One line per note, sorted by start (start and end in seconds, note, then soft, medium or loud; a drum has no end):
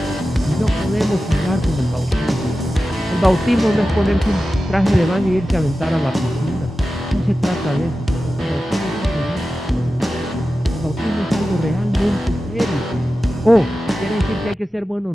0.00 0.18 G1 medium
0.00 0.18 G2 loud
0.00 0.19 D3 loud
0.00 0.19 G3 loud
0.05 open hi-hat medium
0.19 0.34 E1 medium
0.19 0.34 E2 medium
0.19 0.35 B2 medium
0.35 0.51 E1 medium
0.35 0.50 E2 medium
0.35 0.50 B2 medium
0.35 kick loud
0.35 open hi-hat medium
0.51 0.67 E1 medium
0.51 0.67 E2 medium
0.51 0.66 B2 medium
0.66 0.83 A1 medium
0.66 0.82 A2 medium
0.66 0.82 E3 loud
0.66 kick loud
0.66 open hi-hat medium
0.82 1.13 E1 medium
0.82 1.08 E2 medium
0.82 1.09 B2 medium
1.00 snare loud
1.00 open hi-hat medium
1.31 1.47 G1 medium
1.31 1.46 G2 medium
1.31 1.46 D3 loud
1.31 kick loud
1.31 open hi-hat medium
1.46 1.63 E1 medium
1.46 1.61 E2 medium
1.46 1.62 B2 medium
1.62 1.79 E1 medium
1.62 1.77 E2 medium
1.62 1.78 B2 medium
1.62 kick medium
1.62 open hi-hat medium
1.78 2.10 E1 medium
1.78 2.05 E2 medium
1.78 2.05 B2 medium
1.97 open hi-hat medium
2.11 2.27 D2 loud
2.11 2.27 D3 medium
2.11 2.27 A3 medium
2.11 kick loud
2.28 2.43 E1 medium
2.28 2.42 E2 medium
2.28 2.42 B2 medium
2.28 snare loud
2.28 open hi-hat medium
2.43 2.59 E1 medium
2.43 2.58 E2 medium
2.43 2.58 B2 medium
2.59 2.75 E1 medium
2.59 2.74 E2 medium
2.59 2.75 B2 medium
2.59 open hi-hat medium
2.75 2.91 E1 medium
2.75 2.91 E2 medium
2.75 2.91 B2 loud
2.75 kick loud
2.91 3.22 A1 medium
2.91 3.23 A2 medium
2.91 3.23 E3 medium
2.91 3.23 A3 loud
2.91 open hi-hat medium
3.24 3.54 E1 medium
3.24 3.55 E2 medium
3.24 3.55 B2 medium
3.24 3.56 E3 loud
3.24 kick loud
3.24 open hi-hat medium
3.56 3.86 D2 medium
3.56 3.88 D3 medium
3.56 3.88 A3 medium
3.56 3.88 D4 loud
3.56 snare medium
3.74 high tom medium
3.87 4.18 E1 medium
3.87 4.18 E2 medium
3.87 4.19 B2 loud
3.87 4.20 E3 loud
3.87 mid tom medium
4.05 floor tom medium
4.19 4.41 E1 medium
4.19 4.50 E2 medium
4.19 4.51 B2 medium
4.19 4.51 E3 loud
4.19 kick medium
4.19 crash medium
4.53 4.73 E1 medium
4.53 4.82 E2 medium
4.53 4.82 B2 medium
4.53 kick medium
4.84 5.04 E1 medium
4.84 5.15 E2 medium
4.84 5.15 B2 medium
4.84 5.16 E3 medium
4.84 snare loud
4.84 open hi-hat medium
5.17 5.37 E1 medium
5.17 5.46 E2 medium
5.17 5.47 B2 medium
5.49 5.70 E1 medium
5.49 5.78 E2 medium
5.49 5.78 B2 medium
5.49 kick medium
5.49 open hi-hat medium
5.82 6.12 E2 medium
5.82 6.02 E2 medium
5.82 6.12 B2 medium
5.82 6.13 E3 medium
6.14 6.34 E1 medium
6.14 6.43 E2 medium
6.14 6.43 B2 medium
6.14 snare loud
6.14 open hi-hat medium
6.47 6.66 E1 medium
6.47 6.76 E2 medium
6.47 6.76 B2 medium
6.79 6.98 E1 medium
6.79 7.09 E2 medium
6.79 7.10 B2 medium
6.79 7.10 E3 loud
6.79 kick loud
6.79 open hi-hat soft
7.11 7.31 E1 medium
7.11 7.41 E2 medium
7.11 7.41 B2 medium
7.11 kick medium
7.43 7.63 E1 medium
7.43 7.74 E2 medium
7.43 7.75 B2 medium
7.43 7.75 E3 medium
7.43 snare loud
7.43 open hi-hat medium
7.75 7.95 E1 medium
7.75 8.05 E2 medium
7.75 8.05 B2 medium
8.08 8.27 E1 medium
8.08 8.37 E2 medium
8.08 8.37 B2 medium
8.08 kick loud
8.08 open hi-hat soft
8.39 8.59 E2 medium
8.39 8.70 E2 medium
8.39 8.70 B2 medium
8.39 8.71 E3 medium
8.71 8.92 A1 medium
8.71 9.02 A2 medium
8.71 9.02 E3 medium
8.71 9.03 A3 loud
8.71 snare loud
8.71 open hi-hat medium
9.04 9.24 D2 medium
9.04 9.34 D3 medium
9.04 9.35 A3 medium
9.04 9.35 D4 medium
9.04 kick loud
9.36 9.56 E1 medium
9.36 9.66 E2 medium
9.36 9.67 B2 medium
9.36 9.67 E3 loud
9.36 open hi-hat soft
9.69 9.89 E1 medium
9.69 9.98 E2 medium
9.69 9.98 B2 medium
9.69 kick medium
10.00 10.21 E1 medium
10.00 10.31 E2 medium
10.00 10.31 B2 medium
10.00 10.31 E3 loud
10.00 snare loud
10.00 open hi-hat medium
10.32 10.54 E1 medium
10.32 10.62 E2 medium
10.32 10.62 B2 medium
10.65 10.85 E1 medium
10.65 10.94 E2 medium
10.65 10.95 B2 medium
10.65 kick loud
10.65 open hi-hat medium
10.97 11.28 E2 medium
10.97 11.18 E2 medium
10.97 11.28 B2 medium
10.97 11.29 E3 medium
11.30 11.50 E1 medium
11.30 11.59 E2 medium
11.30 11.59 B2 medium
11.30 snare loud
11.30 open hi-hat medium
11.62 11.82 E1 medium
11.62 11.91 E2 medium
11.62 11.92 B2 medium
11.94 12.14 E1 medium
11.94 12.24 E2 medium
11.94 12.25 B2 loud
11.94 12.25 E3 medium
11.94 kick loud
11.94 open hi-hat soft
12.27 12.46 E1 medium
12.27 12.56 E2 medium
12.27 12.56 B2 medium
12.27 kick medium
12.59 12.79 E1 medium
12.59 12.89 E2 medium
12.59 12.90 B2 medium
12.59 12.90 E3 medium
12.59 snare loud
12.59 open hi-hat soft
12.91 13.11 E1 medium
12.91 13.20 E2 medium
12.91 13.20 B2 medium
13.23 13.43 E1 medium
13.23 13.53 E2 medium
13.23 13.53 B2 medium
13.23 kick loud
13.23 open hi-hat soft
13.55 13.75 B1 medium
13.55 13.86 E2 medium
13.55 13.87 B2 medium
13.55 13.86 E3 medium
13.87 14.07 A1 medium
13.87 14.18 A2 medium
13.87 14.18 E3 medium
13.87 14.19 A3 medium
13.87 snare loud
13.87 open hi-hat medium
14.19 14.40 G1 medium
14.19 14.50 G2 medium
14.19 14.50 D3 medium
14.19 14.50 G3 medium
14.19 kick loud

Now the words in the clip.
Y no podemos jugar con el bautismo. El bautismo no es ponerse un traje de baño e irse a aventar a la piscina. No se trata de eso. El bautismo es algo bien serio. El bautismo es algo realmente serio. O, ¿quiere decir que hay que ser bueno?